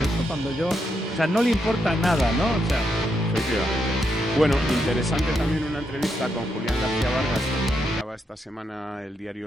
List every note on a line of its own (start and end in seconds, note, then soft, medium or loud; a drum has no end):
0.04 0.20 A1 medium
0.04 0.21 A2 medium
0.04 0.22 E3 medium
0.04 kick loud
0.04 crash medium
0.71 snare loud
0.71 crash medium
1.37 crash medium
1.53 1.69 A1 medium
1.53 1.69 A2 medium
1.53 1.69 E3 medium
1.53 kick loud
1.70 1.86 A1 medium
1.70 1.86 A2 medium
1.70 1.86 E3 medium
1.87 2.18 A1 medium
1.87 2.14 A2 medium
1.87 2.14 E3 medium
2.03 snare loud
2.03 crash medium
2.20 2.51 G1 medium
2.20 2.52 G2 medium
2.20 2.52 D3 loud
2.20 2.53 G3 loud
2.20 kick loud
2.53 2.69 A1 medium
2.53 2.69 A2 medium
2.53 2.70 E3 medium
2.70 3.01 A1 medium
2.70 3.02 A2 medium
2.70 3.02 E3 loud
2.70 3.03 A3 loud
2.70 kick loud
2.70 crash medium
3.03 3.34 A1 medium
3.03 3.30 A2 medium
3.03 3.30 E3 medium
3.36 3.99 C2 loud
3.36 4.02 C3 medium
3.36 4.02 G3 medium
3.36 4.02 C4 loud
3.36 snare loud
3.36 crash medium
4.02 4.34 A1 medium
4.02 4.34 A2 loud
4.02 4.35 E3 medium
4.02 4.35 A3 loud
4.02 kick medium
4.02 crash medium
4.36 4.52 A1 medium
4.36 4.52 A2 medium
4.36 4.52 E3 medium
4.52 4.84 D#2 medium
4.52 4.84 D#3 medium
4.52 4.85 A#3 loud
4.52 4.85 D#4 loud
4.52 kick loud
4.69 snare loud
4.69 crash medium
4.85 5.17 A1 medium
4.85 5.12 A2 medium
4.85 5.12 E3 medium
5.18 5.34 D2 medium
5.18 5.34 D3 medium
5.18 5.34 A3 loud
5.18 kick loud
5.35 5.51 A1 medium
5.35 5.52 A2 medium
5.35 5.52 E3 medium
5.35 kick loud
5.35 crash medium
6.02 snare loud
6.02 crash medium
6.68 7.00 A2 loud
6.68 7.00 A3 medium
6.68 7.01 E4 loud
6.68 7.01 A4 loud
6.68 kick medium
6.68 crash medium
7.01 7.17 A1 loud
7.01 7.17 A2 medium
7.01 7.17 E3 medium
7.01 kick medium
7.18 7.34 G1 medium
7.18 7.33 G2 loud
7.18 7.34 D3 loud
7.34 7.67 C2 medium
7.34 7.67 C3 medium
7.34 7.67 G3 medium
7.34 7.67 C4 loud
7.34 snare loud
7.34 crash medium
7.68 7.83 D2 loud
7.68 7.83 D3 medium
7.68 7.84 A3 medium
7.68 kick loud
7.84 8.00 A1 loud
7.84 8.00 A2 medium
7.84 8.00 E3 loud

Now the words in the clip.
Eso cuando yo... O sea, no le importa nada, ¿no? O sea, Efectivamente. Bueno, interesante también una entrevista con Julián García Vargas que publicaba esta semana el diario